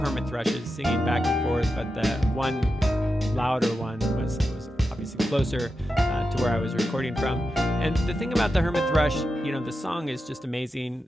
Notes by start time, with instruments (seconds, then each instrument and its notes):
Already playing: fingered electric bass C2, grand piano D#4 D#5
0.05 closed hi-hat, muted conga, high conga
0.45 snare, closed hi-hat, muted conga
0.66 low conga
0.84 fingered electric bass F2, grand piano D#3 A#3 D4 F4 F5, closed hi-hat, muted conga, high conga
1.06 low conga
1.16 grand piano F#5
1.24 fingered electric bass D#2, grand piano G4 G5, closed hi-hat
1.63 fingered electric bass C2, kick, closed hi-hat, muted conga
1.84 high conga
2.03 fingered electric bass C2, snare, closed hi-hat
2.23 kick, high conga
2.42 grand piano G4 G5, closed hi-hat, muted conga, low conga
2.63 fingered electric bass G1, kick
2.81 fingered electric bass G#1, grand piano D#4 D#5, kick, closed hi-hat, muted conga
3.21 closed hi-hat, high conga
3.61 snare, closed hi-hat, muted conga
3.81 low conga
4.01 fingered electric bass A#1, grand piano G3 A#3 C4, closed hi-hat, muted conga, high conga
4.20 low conga
4.40 kick, closed hi-hat
4.79 kick, snare, closed hi-hat
4.99 high conga
5.18 muted fingered electric bass stroke, snare, closed hi-hat, muted conga
5.38 fingered electric bass C2, kick, high conga
5.59 closed hi-hat, muted conga, low conga
5.79 fingered electric bass F#1
5.90 grand piano E5
5.97 fingered electric bass G1, grand piano F4 F5, kick, closed hi-hat
6.37 grand piano F3 A#3 D4, closed hi-hat, muted conga, high conga
6.79 snare, closed hi-hat
6.97 low conga
7.16 fingered electric bass C2, grand piano G4 G5, closed hi-hat, high conga
7.36 low conga
7.56 fingered electric bass A#1, grand piano F3 A#3 D4 F4 F5, closed hi-hat
7.95 fingered electric bass G1, kick, closed hi-hat, muted conga
8.16 high conga
8.35 fingered electric bass G1, snare, closed hi-hat, muted conga
8.55 kick, high conga
8.74 grand piano C4 C5, closed hi-hat, muted conga, low conga
8.95 fingered electric bass B1, kick
9.14 grand piano D#3 A#3 D4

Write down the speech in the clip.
hermit thrushes singing back and forth, but the one louder one was was obviously closer uh, to where I was recording from. And the thing about the hermit thrush, you know, the song is just amazing.